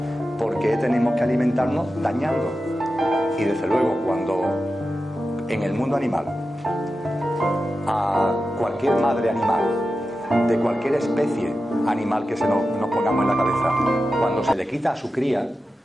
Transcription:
0.00 1.55 D2 medium
0.00 0.55 D3 soft
0.00 0.90 A#3 soft
0.00 0.85 D4 soft
0.00 1.62 A#4 soft
0.00 1.06 D5 soft
0.00 1.61 E5 medium
0.00 0.90 F5 medium
0.00 0.71 G5 medium
0.20 1.55 F4 medium
0.55 1.23 D3 soft
0.55 0.72 A#5 medium
0.73 0.89 G5 medium
0.90 1.58 A#3 soft
0.90 1.06 F5 medium
1.06 1.55 D5 soft
1.24 1.58 D3 soft
1.60 4.41 G2 medium
1.96 2.64 E3 soft
2.28 3.69 G4 soft
2.28 2.99 A#4 soft
2.28 3.69 C5 medium
2.28 2.84 E5 medium
2.66 3.36 E3 soft
2.80 3.00 A5 medium
2.99 3.72 E4 soft
2.99 3.12 A#4 medium
2.99 3.11 E5 medium
2.99 3.07 G5 medium
3.05 3.14 A5 medium
3.12 4.40 A#4 medium
3.12 3.71 E5 medium
3.12 3.73 G5 medium
3.38 4.07 E3 soft
3.71 4.43 E4 soft
3.71 4.41 C5 medium
3.71 4.41 E5 medium
3.71 4.46 A5 medium
4.09 4.44 E3 soft
4.43 7.37 G2 medium
4.43 7.00 A#4 soft
4.43 7.00 D5 soft
4.43 6.64 G5 medium
4.80 5.51 D3 soft
5.16 6.62 A#3 soft
5.52 6.26 D3 soft
5.89 7.37 F4 soft
6.27 7.03 D3 soft
6.27 6.63 F5 soft
6.65 7.39 F3 soft
6.65 7.19 A4 soft
6.65 7.19 F5 soft
6.65 7.02 G5 soft
6.65 7.24 A5 medium
7.05 7.40 D3 soft
7.05 7.39 E5 soft
7.21 7.40 A#4 soft
7.21 7.41 A#5 medium
7.40 10.27 G1 medium
7.40 10.26 G2 medium
7.40 8.10 C5 medium
7.40 8.10 F5 medium
7.40 8.10 C6 medium
8.14 8.85 G3 soft
8.14 8.85 A#3 soft
8.14 8.85 F4 soft
8.14 8.83 A#4 medium
8.14 8.83 F5 medium
8.14 8.83 A#5 medium
8.87 9.57 G3 soft
8.87 9.57 A#3 soft
8.87 9.57 F4 soft
8.87 9.34 G4 medium
8.87 9.34 A#4 medium
8.87 9.34 D5 medium
8.87 9.38 G5 medium
9.35 9.41 A#5 soft
9.42 9.59 A4 medium
9.42 9.60 A5 medium
9.58 10.28 G3 soft
9.58 10.28 A#3 soft
9.58 10.29 F4 soft
9.58 10.27 G4 medium
9.58 10.27 A#4 medium
9.58 10.32 G5 medium
10.30 13.06 A#1 medium
10.30 13.06 A#2 medium
10.30 12.37 F4 soft
10.30 12.37 A4 medium
10.30 12.37 D5 medium
10.30 12.47 F5 medium
11.00 11.69 A3 soft
11.00 11.69 A#3 soft
11.00 11.69 D4 soft
11.71 12.38 A3 soft
11.71 12.39 A#3 soft
11.71 12.39 D4 medium
12.40 13.08 A3 soft
12.40 13.08 A#3 soft
12.40 13.08 D4 medium
12.40 12.89 A4 medium
12.40 12.89 D5 medium
12.40 12.94 A5 medium
12.92 13.09 A#4 medium
12.92 13.10 A#5 medium
13.09 14.53 C2 medium
13.09 14.53 C3 medium
13.09 13.17 C6 medium
13.18 13.26 D6 medium
13.24 13.32 C6 medium
13.32 13.40 D6 medium
13.39 13.47 C6 medium
13.46 13.55 D6 medium
13.53 13.62 C6 medium
13.62 13.70 D6 medium
13.70 13.78 C6 medium
13.77 14.46 A#3 soft
13.77 14.46 C4 soft
13.77 14.46 E4 medium
13.77 13.86 D6 medium
13.86 14.12 C5 medium
13.86 14.14 C6 medium
14.12 14.46 A#4 medium
14.12 14.46 A#5 medium
14.47 14.53 A#3 medium
14.47 14.53 C4 soft
14.47 14.53 E4 medium
14.47 14.53 A#4 medium
14.47 14.53 E5 medium
14.47 14.53 G5 medium
14.47 14.53 A#5 loud

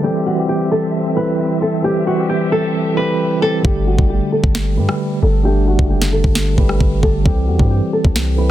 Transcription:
0.02 0.34 E3 loud
0.02 0.35 G3 medium
0.02 3.61 C4 medium
0.02 0.36 C4 medium
0.02 3.61 G4 medium
0.02 0.23 G4 loud
0.02 3.61 E5 medium
0.06 0.37 G4 loud
0.26 0.46 F#4 medium
0.35 1.11 E3 medium
0.35 1.12 G3 medium
0.35 1.12 C4 medium
0.40 1.13 G4 medium
0.49 0.68 G4 medium
0.72 1.14 A4 medium
1.14 1.79 E3 medium
1.14 1.80 G3 medium
1.14 1.81 C4 medium
1.14 1.59 B4 medium
1.19 1.81 E4 medium
1.62 1.81 A4 medium
1.82 2.14 E3 loud
1.82 2.16 G3 medium
1.82 2.16 C4 medium
1.82 2.04 G4 loud
1.86 2.17 G4 loud
2.07 2.26 F#4 medium
2.15 2.91 E3 medium
2.15 2.92 G3 medium
2.15 2.92 C4 medium
2.19 2.93 G4 medium
2.29 2.49 G4 medium
2.52 2.94 A4 medium
2.95 3.38 E3 medium
2.95 3.39 G3 medium
2.95 3.40 C4 medium
2.95 3.39 B4 medium
2.99 3.40 G4 medium
3.40 3.62 E3 medium
3.40 3.62 G3 medium
3.40 3.64 C4 medium
3.40 3.62 A4 medium
3.44 3.64 G4 medium
3.62 3.97 G1 loud
3.62 3.95 D3 loud
3.62 3.96 G3 medium
3.62 3.97 A3 medium
3.62 3.84 G4 loud
3.62 kick loud
3.87 4.07 F#4 medium
3.96 4.20 G1 loud
3.96 4.72 D3 medium
3.96 4.73 G3 medium
3.96 4.73 A3 medium
3.96 kick medium
4.01 4.74 G4 medium
4.10 4.29 G4 medium
4.32 4.75 A4 medium
4.44 4.79 G1 loud
4.44 kick medium
4.55 snare loud
4.75 4.88 G2 loud
4.75 5.40 D3 medium
4.75 5.41 G3 medium
4.75 5.42 A3 medium
4.75 5.20 B4 medium
4.80 5.42 G4 medium
4.89 cross-stick loud
5.22 5.77 G1 loud
5.22 5.42 A4 medium
5.43 5.75 D3 loud
5.43 5.77 G3 medium
5.43 5.77 A3 medium
5.43 5.65 G4 loud
5.47 5.78 D4 loud
5.68 5.87 F#4 medium
5.77 6.22 F#1 loud
5.77 6.52 D3 medium
5.77 6.53 G3 medium
5.77 6.54 A3 medium
5.77 kick medium
5.81 6.54 G4 medium
5.90 6.10 G4 medium
6.02 snare medium
6.13 6.55 A4 medium
6.24 6.57 G1 loud
6.24 kick medium
6.35 snare loud
6.56 6.80 G1 loud
6.56 6.99 D3 medium
6.56 7.00 G3 medium
6.56 7.01 A3 medium
6.56 7.00 B4 medium
6.56 kick medium
6.60 7.01 G4 medium
6.69 cross-stick medium
6.80 7.02 G1 loud
6.80 kick loud
7.00 7.25 G1 loud
7.00 7.23 D3 medium
7.00 7.24 G3 medium
7.00 7.24 A3 medium
7.00 7.22 A4 medium
7.00 kick loud
7.05 7.25 G4 medium
7.24 7.50 C2 loud
7.24 7.56 E3 loud
7.24 7.57 G3 medium
7.24 7.58 C4 medium
7.24 7.45 G4 loud
7.24 kick loud
7.28 7.59 G4 loud
7.48 7.59 E2 loud
7.48 7.68 F#4 medium
7.57 7.81 G2 loud
7.57 8.33 E3 medium
7.57 8.33 G3 medium
7.57 8.34 C4 medium
7.57 kick medium
7.62 8.35 G4 medium
7.71 7.90 G4 medium
7.93 8.36 A4 medium
8.05 8.51 C2 loud
8.05 kick medium
8.16 snare loud
8.36 8.51 E3 medium
8.36 8.51 G3 medium
8.36 8.51 C4 medium
8.36 8.51 B4 medium
8.40 8.51 E4 medium

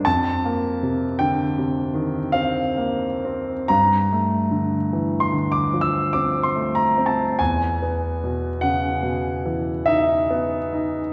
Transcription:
0.05 3.65 F2 medium
0.05 1.19 A5 medium
0.45 1.04 A#3 soft
0.83 1.42 C3 soft
1.19 1.57 D3 soft
1.19 2.34 G5 medium
1.58 2.19 C3 soft
1.94 2.58 D#3 soft
2.32 3.05 C4 soft
2.32 3.68 F5 medium
2.77 3.51 A#3 soft
3.25 3.70 C4 soft
3.68 7.36 G2 soft
3.68 5.22 A#5 medium
4.13 4.76 A3 soft
4.51 5.16 D3 soft
4.93 5.33 E3 soft
5.20 5.51 C6 medium
5.33 5.97 D3 soft
5.52 5.82 D6 medium
5.73 6.38 F3 soft
5.81 6.12 E6 medium
6.13 6.80 C4 soft
6.13 6.44 D6 medium
6.43 6.75 C6 medium
6.56 7.23 A3 soft
6.75 7.07 A#5 medium
6.98 7.40 C4 soft
7.06 7.38 A5 medium
7.39 11.12 E2 soft
7.39 8.62 G#5 medium
7.82 8.47 B3 soft
8.24 8.87 B2 soft
8.61 9.03 C#3 soft
8.61 9.85 F#5 medium
9.03 9.69 B2 soft
9.46 10.12 E3 soft
9.86 10.56 D#4 medium
9.86 11.12 E5 medium
10.30 11.00 B3 soft
10.74 11.12 D#4 soft

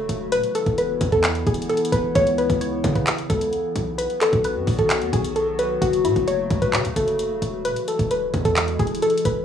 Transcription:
0.00 0.30 C#3 medium
0.00 0.28 F#3 medium
0.00 0.30 A3 medium
0.00 0.28 F#4 medium
0.00 0.28 A4 medium
0.09 0.34 E1 loud
0.09 closed hi-hat medium
0.32 0.43 D#1 loud
0.32 2.14 B2 medium
0.32 3.95 E3 medium
0.32 3.95 B3 medium
0.32 3.95 E4 loud
0.32 0.49 B4 loud
0.32 closed hi-hat medium
0.43 closed hi-hat medium
0.55 0.72 A4 medium
0.55 closed hi-hat medium
0.66 0.99 E1 loud
0.66 kick medium
0.66 closed hi-hat medium
0.78 1.10 B4 medium
0.78 closed hi-hat medium
1.01 1.45 E2 loud
1.01 kick loud
1.01 closed hi-hat medium
1.12 1.21 A4 medium
1.12 kick medium
1.12 closed hi-hat soft
1.24 clap loud
1.24 closed hi-hat medium
1.35 closed hi-hat medium
1.47 1.69 E1 loud
1.47 1.64 G#4 medium
1.47 kick loud
1.47 closed hi-hat soft
1.54 closed hi-hat medium
1.62 closed hi-hat medium
1.69 1.87 A4 medium
1.69 closed hi-hat medium
1.77 closed hi-hat medium
1.85 closed hi-hat medium
1.92 2.14 E1 loud
1.92 2.10 B4 medium
1.92 kick medium
1.92 closed hi-hat medium
2.15 2.48 C#2 loud
2.15 3.97 C#3 medium
2.15 2.33 C#5 medium
2.15 kick loud
2.15 closed hi-hat medium
2.27 closed hi-hat medium
2.38 2.56 B4 medium
2.38 closed hi-hat medium
2.50 2.83 C#2 loud
2.50 kick medium
2.50 closed hi-hat medium
2.61 2.93 C#5 medium
2.61 closed hi-hat medium
2.84 3.06 C#3 loud
2.84 kick loud
2.84 closed hi-hat medium
2.96 3.04 B4 medium
2.96 kick loud
2.96 closed hi-hat soft
3.07 clap loud
3.07 closed hi-hat medium
3.18 closed hi-hat medium
3.30 3.52 C#2 loud
3.30 3.94 A4 medium
3.30 kick loud
3.30 closed hi-hat medium
3.41 closed hi-hat medium
3.53 closed hi-hat medium
3.76 4.09 B1 loud
3.76 closed hi-hat medium
3.98 5.80 D#3 medium
3.98 7.61 F#3 medium
3.98 5.80 B3 medium
3.98 7.61 F#4 medium
3.98 4.16 B4 loud
3.98 closed hi-hat medium
4.10 closed hi-hat medium
4.21 4.39 A4 medium
4.21 clap medium
4.21 closed hi-hat medium
4.33 4.57 B1 loud
4.33 kick medium
4.33 closed hi-hat medium
4.44 4.77 B4 medium
4.44 closed hi-hat medium
4.56 4.67 F#2 loud
4.67 5.03 B1 loud
4.67 kick loud
4.67 open hi-hat medium
4.79 4.87 A4 medium
4.79 kick loud
4.79 closed hi-hat soft
4.90 clap loud
4.90 closed hi-hat medium
5.02 5.12 D#2 loud
5.02 closed hi-hat medium
5.13 5.79 B1 loud
5.13 5.30 G#4 medium
5.13 kick loud
5.13 closed hi-hat medium
5.24 closed hi-hat medium
5.36 5.53 A4 medium
5.36 closed hi-hat medium
5.59 5.76 B4 medium
5.59 closed hi-hat medium
5.81 6.06 F#1 loud
5.81 7.63 C#3 medium
5.81 7.63 A3 medium
5.81 5.99 F#4 loud
5.81 kick loud
5.81 closed hi-hat medium
5.93 closed hi-hat medium
6.05 6.16 A2 loud
6.05 6.22 E4 medium
6.05 closed hi-hat medium
6.16 6.49 F#1 loud
6.16 kick medium
6.16 closed hi-hat medium
6.28 6.60 C#5 medium
6.28 closed hi-hat medium
6.50 6.75 C#2 loud
6.50 kick loud
6.50 closed hi-hat medium
6.62 6.71 B4 medium
6.62 kick loud
6.62 closed hi-hat soft
6.73 6.86 C#3 loud
6.73 clap loud
6.73 closed hi-hat medium
6.85 6.96 C#2 loud
6.85 closed hi-hat medium
6.96 7.32 F#1 loud
6.96 7.61 A4 medium
6.96 kick loud
6.96 closed hi-hat medium
7.08 closed hi-hat medium
7.19 closed hi-hat medium
7.30 7.41 E1 loud
7.42 7.66 E1 loud
7.42 closed hi-hat medium
7.65 7.76 D#1 loud
7.65 9.45 B2 medium
7.65 9.45 E3 medium
7.65 9.45 G#3 medium
7.65 9.45 E4 loud
7.65 7.82 B4 loud
7.65 closed hi-hat medium
7.76 closed hi-hat medium
7.88 8.05 A4 medium
7.88 closed hi-hat medium
7.99 8.32 E1 loud
7.99 kick medium
7.99 closed hi-hat medium
8.11 8.43 B4 medium
8.11 closed hi-hat medium
8.34 8.78 E2 loud
8.34 kick loud
8.34 closed hi-hat medium
8.45 8.54 A4 medium
8.45 kick loud
8.45 closed hi-hat soft
8.56 clap loud
8.56 closed hi-hat medium
8.68 closed hi-hat medium
8.79 9.01 E1 loud
8.79 8.97 G#4 medium
8.79 kick loud
8.79 closed hi-hat medium
8.87 closed hi-hat medium
8.95 closed hi-hat medium
9.02 9.20 A4 medium
9.02 closed hi-hat medium
9.10 closed hi-hat medium
9.18 closed hi-hat medium
9.25 9.45 E1 loud
9.25 9.43 B4 medium
9.25 kick medium
9.25 closed hi-hat medium

